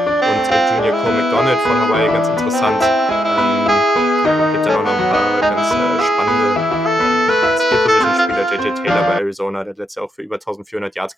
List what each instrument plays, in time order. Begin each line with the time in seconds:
Already playing: tenor saxophone D4
0.06 grand piano D4 D5
0.22 tenor saxophone C4
0.36 grand piano A3 A4
0.49 tenor saxophone C4, grand piano F4 F5
0.77 grand piano G#3 G#4, tenor saxophone D4
0.93 tenor saxophone E4
1.06 grand piano B3 B4
1.35 grand piano E4 E5, tenor saxophone G#4
1.65 grand piano B3 B4
1.94 grand piano E3 E4, tenor saxophone D4
2.08 grand piano E3 E4 E5
2.37 grand piano B3 B4 B5
2.52 tenor saxophone C4
2.66 grand piano A3 A4 A5
2.80 tenor saxophone C4, grand piano E4 E5 E6
3.09 grand piano G#3 G#4 G#5, tenor saxophone E4
3.24 tenor saxophone E4
3.37 grand piano B3 B4 B5
3.66 grand piano E4 E5 E6, tenor saxophone G#4
3.96 grand piano B3 B4 B5
4.24 grand piano D#3 D#4 D#5, tenor saxophone D#4
4.39 grand piano D#3 D#4 D#5
4.68 grand piano A3 A4 A5, tenor saxophone C#4
4.85 tenor saxophone B3
4.99 grand piano F#3 F#4 F#5
5.13 tenor saxophone B3, grand piano D#4 D#5 D#6
5.41 grand piano G#3 G#4 G#5, tenor saxophone D#4
5.56 tenor saxophone E4
5.71 grand piano B3 B4 B5
5.98 grand piano E4 E5 E6, tenor saxophone G#4
6.27 grand piano B3 B4 B5
6.56 grand piano E3 E4 E5, tenor saxophone E4
6.71 grand piano E3 E4 E5
6.86 tenor saxophone A4
7.00 grand piano B3 B4 B5
7.28 grand piano A3 A4 A5, tenor saxophone B4
7.43 grand piano E4 E5 E6
7.60 tenor saxophone B4
7.71 grand piano A3 A4 A5
7.88 tenor saxophone A4
8.00 grand piano C4 C5 C6, tenor saxophone F4
8.18 tenor saxophone F4
8.29 grand piano F4 F5 F6, tenor saxophone F4
8.58 grand piano C4 C5 C6
8.87 grand piano F3 F4 F5, tenor saxophone D4
9.02 grand piano F3 F4 F5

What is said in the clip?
und äh, Junior Cole McDonald von Hawaii ganz interessant. Ähm, ja, gibt dann auch noch ein paar ganz äh, spannende ähm, Skill-Position-Spieler, JJ Taylor bei Arizona, der hat letztes Jahr auch für über 1400 Yards